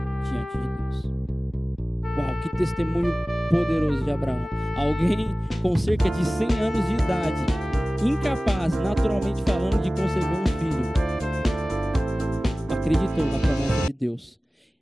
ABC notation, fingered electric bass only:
X:1
M:4/4
L:1/8
Q:1/4=121
K:Dm
V:1 name="Fingered electric bass" clef=bass
C,,2 C,, C,, C,, C,, C,, B,,,- | B,,,2 B,,, B,,, B,,, B,,, B,,, G,,, | A,,,2 A,,, G,,, A,,, A,,, A,,, C,, | D,,2 D,, C,, D,, D,, D,, C,,- |
C,,2 C,, C,, C,, C,, C,, D,,- | D,,2 D,, D,, D,, D,, D,, G,,, | A,,,2 A,,, G,,, A,,, A,,, A,,, C,, |]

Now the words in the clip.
diante de Deus. Uau, que testemunho poderoso de Abraão. Alguém com cerca de 100 anos de idade, incapaz, naturalmente falando, de conceber um filho, acreditou na promessa de Deus.